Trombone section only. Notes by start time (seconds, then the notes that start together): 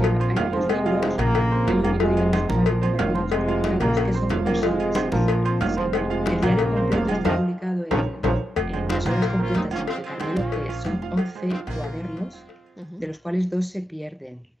Already playing: A#2 F3
0.37 A#2 D#3
0.54 G#2 F3
0.70 C3 G#3
1.18 C#3 A#3
1.83 C#3 A#3
2.00 C3 G#3
2.50 A#2 F3
2.98 A#2 D#3
3.16 G#2 F3
3.31 C3 G#3
3.80 C#3 A#3
4.45 C#3 A#3
4.63 C3 G#3
5.12 A#2 F3
5.62 A#2 D#3
5.78 G#2 F3
5.95 C3 G#3
6.44 C#3 A#3
7.09 C3 G#3
7.26 C3 D#3 F3
7.91 C3 C#3 F3
8.24 C3 C#3 F3